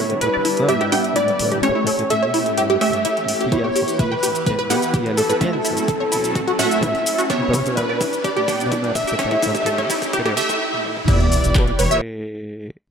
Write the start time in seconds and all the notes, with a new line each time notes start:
Already playing: G3 B3 D4 E4 G4 B4 C#5 E5, riser
0.10 G1, closed hi-hat
0.21 B4, closed hi-hat
0.34 D5
0.45 G1 E4, open hi-hat
0.57 closed hi-hat
0.68 G2 G4 E5, closed hi-hat
0.81 G4, closed hi-hat
0.92 G2 B3 D4 G4 G5, open hi-hat
1.04 closed hi-hat
1.16 E4 D5, closed hi-hat
1.28 G1, closed hi-hat
1.39 open hi-hat
1.52 G4, closed hi-hat
1.63 A1 A3 C#4 G4 C#5, closed hi-hat
1.75 E4
1.87 A4, open hi-hat
1.99 A1, closed hi-hat
2.10 A4 E5, closed hi-hat
2.23 C#5
2.34 A1 E4, open hi-hat
2.46 closed hi-hat
2.58 A2 G4, closed hi-hat
2.70 G4, closed hi-hat
2.81 A1 A3 C#4 G4 E5, open hi-hat
2.93 closed hi-hat
3.05 E4, closed hi-hat
3.17 A1, closed hi-hat
3.28 open hi-hat
3.41 G4, closed hi-hat
3.52 E1 E3 B3 E4 G4 B4 C#5 E5, kick, closed hi-hat, shaker
3.64 G4
3.76 G4, open hi-hat, shaker
3.88 E1, closed hi-hat, shaker
3.99 B4 E5, kick, closed hi-hat, shaker
4.12 G5
4.23 E1 G4, open hi-hat, shaker
4.35 closed hi-hat, shaker
4.46 E2 B4, kick, closed hi-hat, shaker
4.59 B4, closed hi-hat
4.70 E2 B3 E4 G4 F#5, open hi-hat, shaker
4.82 closed hi-hat, shaker
4.94 G4, kick, closed hi-hat, shaker
5.06 E1, closed hi-hat
5.17 A4, open hi-hat, shaker
5.30 B4, closed hi-hat, shaker
5.41 F#1 F#3 A3 C#4 F#4 A4 E5, kick, closed hi-hat, shaker
5.53 E4
5.65 E4, open hi-hat, shaker
5.77 F#1, closed hi-hat, shaker
5.88 A4, kick, closed hi-hat, shaker
6.00 C#5
6.12 F#1 E4, open hi-hat, shaker
6.24 closed hi-hat, shaker
6.35 F#2 F#4, kick, closed hi-hat, shaker
6.47 F#4, closed hi-hat
6.59 F#2 A3 C#4 F#4 E5 F#5, open hi-hat, shaker
6.71 closed hi-hat, shaker
6.83 E4, kick, closed hi-hat, shaker
6.95 F#1, closed hi-hat
7.06 open hi-hat, shaker
7.18 F#4, closed hi-hat, shaker
7.30 G1 G3 B3 D4 G4 B4 C#5 E5, kick, closed hi-hat, shaker
7.42 E4
7.53 E4, kick, open hi-hat, shaker
7.66 G1, closed hi-hat, shaker
7.77 B4, kick, closed hi-hat, shaker
7.89 D5
8.01 G1 E4, kick, open hi-hat, shaker
8.13 closed hi-hat, shaker
8.24 G2 G4 D5, kick, closed hi-hat, shaker
8.37 G4, closed hi-hat
8.48 G2 B3 D4 G4 G5, kick, open hi-hat, shaker
8.60 closed hi-hat, shaker
8.72 E4, kick, closed hi-hat, shaker
8.84 G1, closed hi-hat
8.95 E5, kick, open hi-hat, shaker
9.07 G4, closed hi-hat, shaker
9.19 A1 A3 C#4 G4 C#5, kick, closed hi-hat, shaker
9.31 E4, kick, closed hi-hat
9.43 E4, kick, open hi-hat, shaker
9.55 A1, kick, closed hi-hat, shaker
9.66 A4, kick, closed hi-hat, shaker
9.78 C#5, kick, closed hi-hat
9.90 A1 E4, kick, open hi-hat, shaker
10.02 kick, closed hi-hat, shaker
10.13 A2 G4, kick, closed hi-hat, shaker
10.26 G4, kick, closed hi-hat
10.37 E1 A3 G4 E5, kick, open hi-hat, shaker
10.49 E5, kick, closed hi-hat, shaker
10.84 high tom
10.96 mid tom
11.08 E1 E3 B3 E4 G4 B4 D5 E5, kick, closed hi-hat, crash, sub drop, shaker
11.20 closed hi-hat
11.32 open hi-hat, shaker
11.44 E1, closed hi-hat, shaker
11.55 G4 G5, kick, clap, closed hi-hat, shaker
11.67 closed hi-hat
11.79 E1 B4 C#5 B5, open hi-hat, shaker
11.91 E5 E6, closed hi-hat, shaker